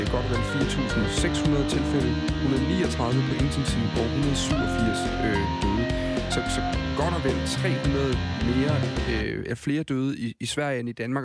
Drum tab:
CC |----------------|----------------|----------------|----------------|
HH |x-x-x-x-x-x-x-x-|x-x-x-x-x-x-x-x-|x-x-x-x-x-x-x-x-|x-x-x-x-x-x-----|
SD |----o-------o---|----o-------o---|----o-------o---|----o----------o|
T2 |----------------|----------------|----------------|--------------o-|
FT |----------------|----------------|----------------|----------------|
BD |o-------o-o-----|o-------o-o-----|o-------o-o-----|o-------o-o-o---|

CC |x---------------|
HH |----------------|
SD |o---------------|
T2 |----------------|
FT |o---------------|
BD |----------------|